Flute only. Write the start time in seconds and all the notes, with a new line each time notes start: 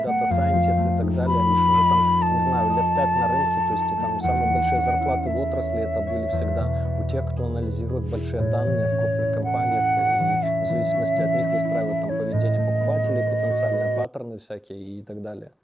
0.07 F#5
0.31 F5
1.27 B5
2.22 A5
4.22 F#5
5.26 E5
8.38 C#5
9.44 F#5
10.43 E5
12.09 C#5
12.32 D#5